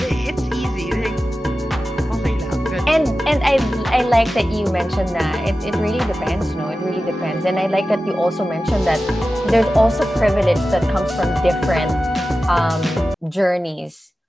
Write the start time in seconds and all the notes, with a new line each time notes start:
Already playing: E3 G#3 B3 D4 E4 F#4 G4 G#4
0.10 B1 D3 A3 B3 C#4 F#4 A4 C#5 C#6, kick, high agogo, shaker
0.25 shaker
0.38 B1, shaker
0.51 D3 A3 B3 C#4 F#4, cross-stick, shaker
0.64 kick, high agogo, low woodblock, shaker
0.79 shaker
0.91 A1 D3 A3 B3 C#4 F#4, cross-stick, shaker
1.05 cross-stick, high agogo, shaker
1.18 kick, shaker
1.32 shaker
1.44 B1 D3 A3 B3 C#4 E4, cross-stick, high agogo, shaker
1.59 shaker
1.71 A1, kick, clap, low woodblock, shaker
1.85 high agogo, shaker
1.98 B1, kick, cross-stick, shaker
2.13 A1, shaker
2.25 B1 D3 A3 B3 C#4 A4, kick, high agogo, shaker
2.39 shaker
2.52 B1, shaker
2.65 D3 A3 B3 C#4 F#4, cross-stick, shaker
2.79 kick, high agogo, low woodblock, shaker
2.93 shaker
3.05 A1 D3 A3 B3 C#4 E4, shaker
3.13 F#4
3.19 cross-stick, high agogo, shaker
3.32 kick, shaker
3.47 shaker
3.58 B1 C#3 A3 B3 C#4 F#4, snare, high agogo, shaker
3.65 D3
3.73 cross-stick, shaker
3.86 kick, clap, low woodblock, shaker
3.99 cross-stick, high agogo, shaker
4.13 kick, shaker
4.26 snare, shaker
4.39 E2 E3 G#3 B3 D4 F#4 G#4 F#5 D6, kick, swell, high agogo, shaker
4.54 shaker
4.66 E2, shaker
4.80 E3 G#3 B3 D4 F#4, cross-stick, shaker
4.93 kick, high agogo, low woodblock, shaker
5.07 shaker
5.19 D2 E3 G#3 B3 D4 E4, cross-stick, shaker
5.33 cross-stick, high agogo, shaker
5.46 kick, shaker
5.61 shaker
5.73 E2 E3 F#3 B3 D4 E4, cross-stick, high agogo, shaker
5.80 G#3
5.87 shaker
6.00 D2, kick, clap, low woodblock, shaker
6.14 high agogo, shaker
6.27 E2, kick, cross-stick, shaker
6.41 D2, shaker
6.53 E3 G#3 B3 D4 E4 G#5
6.94 E3 G#3 B3 D4 F#4
7.33 E3 F#3 B3 D4 F#4
7.40 G#3
7.87 E3 G#3 B3 D4 F#4
8.68 B1 D3 A3 B3 C#4 F#4 A4 F#5, kick, downlifter, high agogo, shaker
8.82 shaker
8.95 open hi-hat, shaker
9.09 A1, cross-stick, shaker
9.22 B4, kick, high agogo, low woodblock, shaker
9.36 shaker
9.48 B1 C#3 D3 A3 B3 A4 D5, cross-stick, open hi-hat, shaker
9.62 cross-stick, high agogo
9.75 B1, kick, shaker
9.89 C#3 D3 A3 B3 A4, shaker
10.02 D5, cross-stick, open hi-hat, high agogo, shaker
10.16 A1, shaker
10.28 kick, low woodblock, shaker
10.42 mid tom, high agogo, shaker
10.55 B1 E5, open hi-hat, shaker
10.70 shaker
10.82 B1 D3 A3 B3 C#4 A4 B4 D5, kick, high agogo, shaker
10.97 shaker
11.09 F#5, open hi-hat, shaker
11.22 A1 D3 A3 B3 C#4 F#4, cross-stick, shaker
11.36 kick, high agogo, low woodblock, shaker
11.49 C#3 A3 B3 C#4 F#4, shaker
11.56 D3
11.62 B1 F#5, cross-stick, open hi-hat, shaker
11.70 E5
11.77 F#5, cross-stick, high agogo
11.89 D2, kick, shaker
12.04 shaker
12.16 snare, open hi-hat, high agogo, shaker
12.30 B1, shaker
12.43 kick, low woodblock, shaker
12.57 cross-stick, mid tom, high agogo, shaker
12.70 open hi-hat, shaker
12.84 snare, shaker
12.96 E2 E3 G#3 B3 D4 F#4 D5, kick, high agogo, shaker
13.11 shaker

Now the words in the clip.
it's easy. Like, okay lang, ganun. And and I I like that you mentioned that it it really depends, no? It really depends. And I like that you also mentioned that there's also privilege that comes from different um journeys